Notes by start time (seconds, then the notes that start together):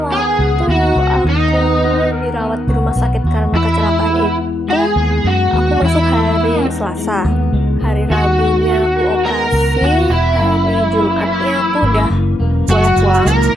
Already playing: D#2 D#3 F#4 A#4
0.10 B3 G#4
0.39 C#2 F#4
0.67 D#2 B3 F#4
0.96 C#2 F#4
1.24 D#2 D#3
1.29 D#4
1.54 B3
1.83 F#4
2.12 A#4
2.40 B3
2.67 C#2 F#4
2.96 B1 B3
3.24 D#2 F#4
3.52 E2 E3 E4
3.83 G#3
4.12 B3
4.68 G#3 G#4
4.96 D#2 B3
5.24 F#2 G#3 F#4
5.53 D#2 B3
5.82 E2 E3 E4
6.11 G#3
6.40 B3
6.70 D#4
6.97 G#3
7.25 D#2 B3
7.53 C#2 G#3
7.80 C#2 B3
8.09 D#2 D#3 F#4
8.39 B3
8.68 F#4
8.96 A#4
9.25 B3 A#4
9.52 C#2 F#4
9.81 D#2 B3 F#4
10.10 E1 E4 F#4
10.39 F#1 F#2
10.69 E3
10.98 A#3
11.26 C#4
11.54 E3
11.82 G#1 A#3
12.10 F#1 E3
12.40 E1 A#3
12.68 F#1 A#2 F#3 G#3 E4 F#4, shaker
12.84 shaker
12.96 F#1 E4, shaker
13.14 shaker
13.25 C#2 A#3 A#4, shaker
13.42 shaker